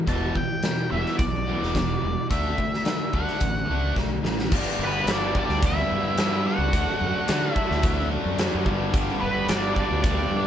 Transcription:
0.07 fingered electric bass E1, overdriven electric guitar E2 B2 E3, lead electric guitar A5, kick, closed hi-hat
0.35 overdriven electric guitar E2 B2, lead electric guitar G5, kick
0.63 overdriven electric guitar E2 B2, snare, closed hi-hat
0.91 fingered electric bass E1, overdriven electric guitar E2 B2 E3, lead electric guitar E5
1.06 snare
1.18 fingered electric bass B1, overdriven electric guitar E2 B2, lead electric guitar D5, kick, closed hi-hat
1.49 overdriven electric guitar E2 B2 E3
1.62 fingered electric bass E1, snare
1.75 overdriven electric guitar E2 B2, kick, snare, closed hi-hat
2.03 fingered electric bass E1, overdriven electric guitar E2 B2
2.30 fingered electric bass D2, overdriven electric guitar D3 A3 D4, lead electric guitar E5, kick, closed hi-hat
2.58 overdriven electric guitar D3 A3, kick
2.74 snare
2.85 overdriven electric guitar D3 A3, snare, closed hi-hat
3.13 fingered electric bass D2, overdriven electric guitar D3 A3 D4, lead electric guitar F#5, kick
3.28 snare
3.40 fingered electric bass A1, overdriven electric guitar D3 A3, kick, closed hi-hat
3.70 fingered electric bass C#2, overdriven electric guitar D3 A3 D4
3.96 fingered electric bass B1, overdriven electric guitar D3 A3, kick, snare
4.23 fingered electric bass A1, overdriven electric guitar D3 A3, snare
4.39 snare
4.52 fingered electric bass G1, overdriven electric guitar G2 D3 G3 B3 D4 G4, kick, crash
4.79 fingered electric bass G1
4.84 lead electric guitar B3 B4
5.06 fingered electric bass G1, overdriven electric guitar G2 D3 G3 B3 D4 G4, snare, closed hi-hat
5.11 lead electric guitar D5
5.35 overdriven electric guitar G2 D3 G3 B3 D4 G4, lead electric guitar D5, kick
5.49 fingered electric bass D2, snare
5.62 overdriven electric guitar G2 D3 G3 B3 D4 G4, lead electric guitar E5, kick, closed hi-hat
5.68 lead electric guitar E4
5.92 fingered electric bass G2
6.18 overdriven electric guitar G2 D3 G3 B3 D4 G4, snare, closed hi-hat
6.46 overdriven electric guitar G2 D3 G3 B3 D4 G4, lead electric guitar F#4 F#5
6.58 fingered electric bass C#2
6.73 fingered electric bass D2, overdriven electric guitar D3 F#3 A3 D4 F#4, kick, closed hi-hat
7.01 fingered electric bass F#2
7.28 overdriven electric guitar D3 F#3 A3 D4 F#4, fingered electric bass D3, snare, closed hi-hat
7.53 overdriven electric guitar D3 F#3 A3 D4, lead electric guitar E4 E5, kick
7.57 overdriven electric guitar F#4
7.71 fingered electric bass D2, snare
7.83 overdriven electric guitar D3 F#3 A3 D4 F#4, kick, closed hi-hat
8.25 fingered electric bass F#2
8.39 overdriven electric guitar D3 F#3 A3 D4 F#4, snare, closed hi-hat
8.54 fingered electric bass F#2
8.66 fingered electric bass G1, overdriven electric guitar G2 D3 G3 B3 D4 G4, kick
8.93 overdriven electric guitar G2 D3 G3 B3 D4 G4, kick, closed hi-hat
9.20 fingered electric bass G1, lead electric guitar B3 B4
9.48 fingered electric bass G1, overdriven electric guitar G2 D3 G3 B3 D4 G4, lead electric guitar D5, snare, closed hi-hat
9.74 overdriven electric guitar G2 D3 G3 B3 G4, lead electric guitar D5, kick
9.79 overdriven electric guitar D4
9.91 fingered electric bass D2
10.03 overdriven electric guitar G2 D3 G3 B3 D4 G4, lead electric guitar D5, kick, closed hi-hat
10.31 fingered electric bass G2

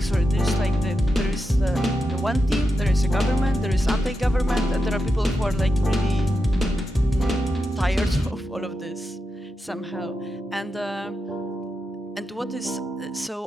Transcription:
Already playing: detuned saw bass D1, tine electric piano F3 C4 E4 G4
0.05 shaker
0.13 detuned saw bass G1, tine electric piano F3 A#3 D4 G4, kick, closed hi-hat, shaker
0.31 closed hi-hat, shaker
0.38 tine electric piano F3 A#3 D4 G4, shaker
0.48 snare, closed hi-hat, shaker
0.65 closed hi-hat, shaker
0.73 snare
0.82 detuned saw bass G2, closed hi-hat, shaker
0.90 shaker
0.99 detuned saw bass D1, kick, closed hi-hat
1.07 snare
1.16 snare, closed hi-hat, shaker
1.33 snare, closed hi-hat
1.42 shaker
1.49 detuned saw bass C2, tine electric piano E3 A#3 C4 G4, kick, closed hi-hat, shaker
1.67 closed hi-hat, shaker
1.74 tine electric piano E3 A#3 C4 G4, snare, shaker
1.84 snare, closed hi-hat, shaker
2.01 detuned saw bass E2, closed hi-hat, shaker
2.10 snare
2.18 closed hi-hat, shaker
2.27 snare, shaker
2.35 kick, closed hi-hat
2.52 detuned saw bass G1, snare, closed hi-hat, shaker
2.61 kick
2.69 closed hi-hat
2.78 shaker
2.86 detuned saw bass G1, tine electric piano F3 A#3 D4 G4, kick, closed hi-hat, shaker
3.03 closed hi-hat, shaker
3.10 tine electric piano F3 A#3 D4 G4, shaker
3.20 snare, closed hi-hat, shaker
3.37 closed hi-hat, shaker
3.46 snare
3.54 detuned saw bass G2, closed hi-hat, shaker
3.63 shaker
3.71 detuned saw bass D1, kick, closed hi-hat
3.80 snare
3.89 snare, closed hi-hat, shaker
4.06 snare, closed hi-hat
4.14 shaker
4.22 detuned saw bass D1, tine electric piano F3 C4 E4 G4, kick, closed hi-hat, shaker
4.40 closed hi-hat, shaker
4.47 tine electric piano F3 C4 E4 G4, snare, shaker
4.57 snare, closed hi-hat, shaker
4.74 detuned saw bass F1, closed hi-hat, shaker
4.83 snare
4.91 closed hi-hat, shaker
5.00 snare, shaker
5.08 kick, closed hi-hat
5.25 snare, closed hi-hat, shaker
5.34 kick
5.42 detuned saw bass D1, closed hi-hat
5.51 shaker
5.58 detuned saw bass G1, tine electric piano F3 A#3 D4 G4, kick, closed hi-hat, shaker
5.76 closed hi-hat, shaker
5.83 tine electric piano F3 A#3 D4 G4, shaker
5.93 snare, closed hi-hat, shaker
6.10 closed hi-hat, shaker
6.19 snare
6.27 detuned saw bass G2, closed hi-hat, shaker
6.36 shaker
6.44 detuned saw bass D1, kick, closed hi-hat
6.53 snare
6.61 snare, closed hi-hat, shaker
6.78 snare, closed hi-hat
6.87 shaker
6.95 detuned saw bass C2, tine electric piano E3 A#3 C4 G4, kick, closed hi-hat, shaker
7.12 kick, closed hi-hat, shaker
7.19 tine electric piano E3 A#3 C4 G4, snare, shaker
7.29 snare, closed hi-hat, shaker
7.46 detuned saw bass E2, closed hi-hat, shaker
7.55 snare
7.63 closed hi-hat, shaker
7.72 shaker
7.80 kick, closed hi-hat
7.98 detuned saw bass A#1, snare, closed hi-hat, shaker
8.06 kick
8.15 detuned saw bass E2, closed hi-hat, shaker
8.23 shaker
8.31 tine electric piano G3 D4 F4 A#4
8.49 closed hi-hat
8.56 tine electric piano G3 D4 F4 A#4
8.66 closed hi-hat
8.83 closed hi-hat
9.00 closed hi-hat
9.17 closed hi-hat
9.34 closed hi-hat, shaker
9.51 closed hi-hat
9.60 shaker
9.67 tine electric piano G3 D4 E4 F4 C5, closed hi-hat, shaker
9.85 closed hi-hat, shaker
9.92 tine electric piano G3 D4 E4 F4 C5, shaker
10.02 closed hi-hat, shaker
10.19 closed hi-hat
10.36 closed hi-hat, shaker
10.45 shaker
10.53 closed hi-hat
10.70 closed hi-hat, shaker
10.87 closed hi-hat
10.96 shaker
11.04 tine electric piano G3 D4 F4 A#4, closed hi-hat, shaker
11.21 closed hi-hat, shaker
11.28 tine electric piano G3 D4 F4 A#4, shaker
11.39 closed hi-hat, shaker
11.56 closed hi-hat
11.73 closed hi-hat, shaker
11.81 shaker
11.90 closed hi-hat
12.07 closed hi-hat, shaker
12.24 closed hi-hat
12.32 shaker
12.40 tine electric piano G3 C4 E4 A#4, closed hi-hat, shaker
12.58 closed hi-hat, shaker
12.65 tine electric piano G3 C4 E4 A#4, shaker
12.75 closed hi-hat, shaker
12.92 closed hi-hat, shaker
13.09 closed hi-hat, shaker
13.18 shaker

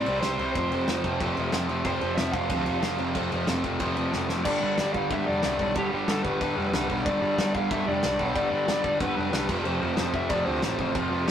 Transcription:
Already playing: overdriven electric guitar D5
0.06 picked electric bass C2, distorted electric guitar C3 G3 C4, crash
0.21 picked electric bass C2, distorted electric guitar C3 G3, overdriven electric guitar C5, snare, crash
0.25 distorted electric guitar C4
0.39 picked electric bass C2, distorted electric guitar C3 G3 C4, crash
0.52 picked electric bass F1, distorted electric guitar F2, overdriven electric guitar C5, kick, crash
0.57 distorted electric guitar C3 F3
0.71 picked electric bass F1, distorted electric guitar F2 C3 F3, crash
0.87 picked electric bass F1, distorted electric guitar F2 C3 F3, snare, crash
1.04 picked electric bass F1, distorted electric guitar F2 C3 F3, kick, crash
1.20 picked electric bass F1, distorted electric guitar F2 C3 F3, kick, crash
1.36 picked electric bass F1, distorted electric guitar F2 C3 F3, crash
1.52 picked electric bass F1, distorted electric guitar F2 C3 F3, snare, crash
1.69 picked electric bass F1, distorted electric guitar F2 C3 F3, crash
1.84 picked electric bass F1, distorted electric guitar F2 C3 F3, overdriven electric guitar C5, kick, crash
2.01 picked electric bass F1, distorted electric guitar F2 C3 F3, crash
2.17 picked electric bass F1, distorted electric guitar F2 C3 F3, overdriven electric guitar E5, snare, crash
2.32 picked electric bass F1, distorted electric guitar F2 C3 F3, overdriven electric guitar F5, kick, crash
2.49 picked electric bass D2, distorted electric guitar F2 C3 F3, kick, crash
2.66 picked electric bass F1, distorted electric guitar F2 C3 F3, crash
2.82 picked electric bass F1, distorted electric guitar F2 C3 F3, snare, crash
2.98 picked electric bass F1, distorted electric guitar F2 C3 F3, crash
3.15 picked electric bass F1, distorted electric guitar F2 C3 F3, kick, crash
3.31 picked electric bass F1, distorted electric guitar F2 C3 F3, crash
3.47 picked electric bass F1, distorted electric guitar F2 C3 F3, snare, crash
3.64 picked electric bass F1, distorted electric guitar F2 C3 F3, kick, crash
3.80 picked electric bass F1, distorted electric guitar F2 C3 F3, kick, crash
3.96 picked electric bass F1, distorted electric guitar F2 C3 F3, crash
4.12 picked electric bass F1, distorted electric guitar F2 C3 F3, snare
4.28 picked electric bass F1, distorted electric guitar F2 C3 F3, snare
4.45 picked electric bass G1, distorted electric guitar G2 D3 G3, overdriven electric guitar D5, kick, crash
4.60 picked electric bass G1, distorted electric guitar G2 D3 G3
4.78 picked electric bass G1, distorted electric guitar G2 D3 G3, snare, crash
4.93 picked electric bass G1, distorted electric guitar G2 D3 G3, overdriven electric guitar F5, kick
5.10 picked electric bass G1, distorted electric guitar G2 D3 G3, overdriven electric guitar E5, kick, crash
5.26 picked electric bass F1, distorted electric guitar G2 D3 G3, overdriven electric guitar D5
5.42 picked electric bass C2, distorted electric guitar G2 D3 G3, snare, crash
5.59 picked electric bass B1, distorted electric guitar G2 D3 G3, kick
5.75 picked electric bass G1, distorted electric guitar G2 D3 G3, overdriven electric guitar G4, kick, crash
5.92 picked electric bass G1, distorted electric guitar G2 D3 G3
6.08 picked electric bass G1, distorted electric guitar G2 D3 G3, overdriven electric guitar A4, snare, crash
6.23 picked electric bass G1, distorted electric guitar G2 D3 G3, overdriven electric guitar B4, kick
6.41 picked electric bass G1, distorted electric guitar G2 D3 G3, kick, crash
6.57 picked electric bass F1, distorted electric guitar G2 D3 G3
6.73 picked electric bass C2, distorted electric guitar G2 D3 G3, snare, crash
6.89 picked electric bass B1, distorted electric guitar G2 D3 G3, kick
7.06 picked electric bass G1, distorted electric guitar G2 D3 G3, overdriven electric guitar D5, kick, crash
7.21 picked electric bass G1, distorted electric guitar G2 D3 G3
7.38 picked electric bass G1, distorted electric guitar G2 D3 G3, snare, crash
7.55 picked electric bass G1, distorted electric guitar G2 D3 G3, overdriven electric guitar F5, kick
7.71 picked electric bass G1, distorted electric guitar G2 D3 G3, overdriven electric guitar E5, kick, crash
7.86 picked electric bass F1, distorted electric guitar G2 D3 G3, overdriven electric guitar D5
8.03 picked electric bass C2, distorted electric guitar G2 D3 G3, snare, crash
8.19 picked electric bass B1, distorted electric guitar G2 D3 G3, kick
8.34 picked electric bass G1, distorted electric guitar G2 D3 G3, overdriven electric guitar D5, kick, crash
8.51 picked electric bass G1, distorted electric guitar G2 D3 G3
8.67 picked electric bass G1, distorted electric guitar G2 D3 G3, snare, crash
8.84 picked electric bass G1, distorted electric guitar G2 D3 G3, kick
9.00 picked electric bass G1, distorted electric guitar G2 D3 G3, overdriven electric guitar B4, kick, crash
9.16 picked electric bass F1, distorted electric guitar G2 D3 G3
9.32 picked electric bass C2, distorted electric guitar G2 D3 G3, snare, crash
9.48 picked electric bass F1, distorted electric guitar F2 C3 F3, kick, crash
9.64 picked electric bass F1, distorted electric guitar F2 C3 F3, overdriven electric guitar C5, crash
9.80 picked electric bass F1, distorted electric guitar F2 C3 F3
9.96 picked electric bass F1, distorted electric guitar F2 C3 F3, snare, crash
10.13 picked electric bass F1, distorted electric guitar F2 C3 F3, overdriven electric guitar E5, kick
10.29 picked electric bass F1, distorted electric guitar F2 C3 F3, overdriven electric guitar D5, kick, crash
10.45 picked electric bass D2, distorted electric guitar F2 C3 F3, overdriven electric guitar C5
10.62 picked electric bass A1, distorted electric guitar F2 C3 F3, snare, crash
10.78 picked electric bass A1, distorted electric guitar F2 C3 F3, kick
10.95 picked electric bass F1, distorted electric guitar F2 C3 F3, overdriven electric guitar F4, kick, crash
11.11 picked electric bass F1, distorted electric guitar F2 C3 F3
11.27 picked electric bass F1, distorted electric guitar C3 F3, overdriven electric guitar G4, snare, crash

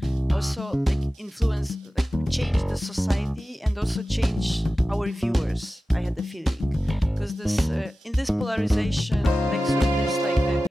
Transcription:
0.02 fingered electric bass C2, snare, open hi-hat, low conga
0.17 closed hi-hat
0.30 fingered electric bass C#2, kick, closed hi-hat, low conga
0.45 closed hi-hat
0.58 open hi-hat, high conga
0.73 fingered electric bass C#3, closed hi-hat
0.86 fingered electric bass C#2, kick, snare, closed hi-hat
1.01 closed hi-hat
1.14 open hi-hat
1.28 closed hi-hat
1.42 fingered electric bass C#2, kick, closed hi-hat, muted conga
1.57 closed hi-hat
1.70 open hi-hat, high conga
1.85 closed hi-hat
1.97 kick, snare, closed hi-hat
2.13 fingered electric bass D#2, closed hi-hat, high conga
2.26 fingered electric bass E1, open hi-hat, muted conga, low conga
2.41 fingered electric bass F1, closed hi-hat, low conga
2.54 fingered electric bass F#1, kick, closed hi-hat, muted conga, low conga
2.69 closed hi-hat
2.82 open hi-hat, high conga
2.97 fingered electric bass F#2, closed hi-hat
3.10 fingered electric bass C#2, kick, snare, closed hi-hat, muted conga
3.25 closed hi-hat
3.38 open hi-hat, muted conga
3.54 closed hi-hat
3.66 kick, closed hi-hat, muted conga
3.82 fingered electric bass A#1, closed hi-hat
3.94 open hi-hat, muted conga, high conga
4.10 fingered electric bass G#1, closed hi-hat
4.22 fingered electric bass A#1, kick, snare, closed hi-hat, muted conga
4.37 closed hi-hat, high conga
4.50 fingered electric bass A1, snare, open hi-hat, low conga
4.65 closed hi-hat, low conga
4.78 fingered electric bass A#1, kick, closed hi-hat, low conga
4.93 closed hi-hat
5.06 open hi-hat, muted conga, high conga
5.21 fingered electric bass A#2, closed hi-hat
5.34 fingered electric bass A#1, kick, snare, closed hi-hat, muted conga
5.49 closed hi-hat
5.63 open hi-hat, muted conga
5.77 closed hi-hat
5.90 fingered electric bass A#1, kick, closed hi-hat
6.05 closed hi-hat
6.18 open hi-hat, muted conga, high conga
6.33 closed hi-hat
6.46 kick, snare, closed hi-hat, muted conga
6.60 fingered electric bass C#2, closed hi-hat, high conga
6.74 fingered electric bass F#1, open hi-hat, low conga
6.88 fingered electric bass G1, closed hi-hat, low conga
7.01 fingered electric bass G#1, kick, closed hi-hat, muted conga, low conga
7.16 closed hi-hat
7.29 open hi-hat, muted conga, high conga
7.44 fingered electric bass G#2, closed hi-hat
7.58 fingered electric bass D#2, kick, snare, closed hi-hat, high conga
7.73 closed hi-hat
7.85 open hi-hat, muted conga
8.01 closed hi-hat
8.14 kick, closed hi-hat, muted conga
8.29 fingered electric bass G#2, closed hi-hat
8.41 open hi-hat, muted conga, high conga
8.57 fingered electric bass G#2, closed hi-hat
8.70 fingered electric bass G#2, kick, snare, muted conga
8.84 fingered electric bass G#1, high tom, high conga
8.97 mid tom, muted conga, low conga
9.12 fingered electric bass C2, floor tom, low conga
9.24 fingered electric bass C#2, grand piano C#3 C#4 D#4 F4 C5, french horn section C#3 F4 C5, string section F4 F5, kick, crash, muted conga, low conga
9.52 open hi-hat, high conga
9.68 fingered electric bass C#3, closed hi-hat
9.81 fingered electric bass C#2, kick, snare, clap, closed hi-hat, high conga
10.08 open hi-hat, muted conga
10.23 closed hi-hat
10.37 fingered electric bass C#2, kick, closed hi-hat

